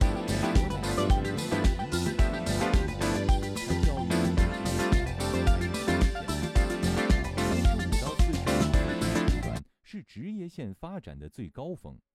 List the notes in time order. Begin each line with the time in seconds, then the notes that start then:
0.01 G2 F3 A3 B3 D4 E4 G4 B4 E5 A5, kick, closed hi-hat, tambourine
0.16 G4, tambourine
0.28 G1 G3, open hi-hat, tambourine, high conga
0.42 F3 A3 B3 D4 E4 G4, muted picked electric bass stroke, closed hi-hat, tambourine
0.55 D2 G4, kick, snare, closed hi-hat, tambourine
0.70 G1 B4, closed hi-hat, tambourine
0.82 F3 A3 B3 D4 F4 B4, open hi-hat, tambourine
0.97 G2 D5, closed hi-hat, tambourine
1.10 G5, kick, closed hi-hat, tambourine
1.25 G4, closed hi-hat, tambourine
1.37 B4, open hi-hat, tambourine, high conga
1.51 G2 F3 A3 B3 D4 E4 G4, closed hi-hat, tambourine, low conga
1.64 G4, kick, snare, closed hi-hat, tambourine
1.79 G5, tambourine
1.92 F2 F4, open hi-hat, tambourine
2.06 G4, closed hi-hat, tambourine, high conga, low conga
2.18 F3 A3 B3 D4 F4 G4 E5, kick, closed hi-hat, tambourine
2.33 G4, tambourine
2.46 G1 G3, open hi-hat, tambourine, high conga
2.60 F3 A3 B3 D4 F4 G4, muted picked electric bass stroke, closed hi-hat, tambourine
2.74 D2 G4, kick, snare, closed hi-hat, tambourine
2.88 G1 B4, closed hi-hat, tambourine
3.00 F3 A3 B3 D4 E4 B4, snare, open hi-hat, tambourine
3.15 G2 D5, closed hi-hat, tambourine
3.29 G5, kick, closed hi-hat, tambourine
3.43 G4, closed hi-hat, tambourine
3.56 B4, open hi-hat, tambourine, high conga
3.70 F2 G4, closed hi-hat, tambourine, low conga
3.83 G4, kick, snare, closed hi-hat, tambourine
3.97 F2 G5, tambourine
4.10 F3 A3 B3 D4 E4 F4, open hi-hat, tambourine
4.24 G4, closed hi-hat, tambourine, high conga, low conga
4.37 F2 G3 A3 C4 D4 F4 G4 D5, kick, closed hi-hat, tambourine
4.52 F4, tambourine
4.65 F1 F3, open hi-hat, tambourine, high conga
4.78 G3 A3 C4 D4 F4, muted picked electric bass stroke, closed hi-hat, tambourine
4.92 C2 F4, kick, snare, closed hi-hat, tambourine
5.06 F1 B4, closed hi-hat, tambourine
5.18 G3 A3 C4 D4 G4 A4, open hi-hat, tambourine
5.33 F2 C5, closed hi-hat, tambourine
5.47 F5, kick, closed hi-hat, tambourine
5.61 F4, closed hi-hat, tambourine
5.74 B4, open hi-hat, tambourine, high conga
5.87 F2 G3 A3 C4 D4 F4, closed hi-hat, tambourine, low conga
6.01 F4, kick, snare, closed hi-hat, tambourine
6.15 F5, tambourine
6.28 D2 E4, open hi-hat, tambourine
6.42 F4, closed hi-hat, tambourine, high conga, low conga
6.55 F3 G3 A3 C4 D4 F4, kick, closed hi-hat, tambourine
6.70 F4, closed hi-hat, tambourine
6.83 F1 F3, open hi-hat, tambourine, high conga
6.96 G3 A3 C4 D4 F4 G4, closed hi-hat, tambourine
7.10 C2 F4, kick, snare, closed hi-hat, tambourine
7.24 F1 B4, closed hi-hat, tambourine
7.37 G3 A3 C4 D4 F4 A4, snare, open hi-hat, tambourine
7.50 F2 C5, open hi-hat, tambourine
7.65 F5, kick, closed hi-hat, tambourine
7.79 F4, closed hi-hat, tambourine
7.92 A4, kick, open hi-hat, tambourine, high conga
8.06 C5, closed hi-hat, tambourine, low conga
8.19 F4, kick, snare, closed hi-hat, tambourine
8.33 F1 F4, snare, closed hi-hat, tambourine
8.46 D2 G3 A3 C4 D4 F4 C5, open hi-hat, tambourine
8.60 D2 E4, snare, closed hi-hat, tambourine, high conga, low conga
8.73 D2 F3 A3 C4 D4 E4 E5 C6, kick, closed hi-hat, crash, tambourine
8.88 D4, tambourine
9.01 A1 D3, open hi-hat, tambourine, high conga
9.15 F3 A3 C4 D4 E4, closed hi-hat, tambourine
9.28 A1 D4, kick, snare, closed hi-hat, tambourine
9.43 A1 G4, closed hi-hat, tambourine
9.55 F3 A3 C4 D4 F4, open hi-hat, tambourine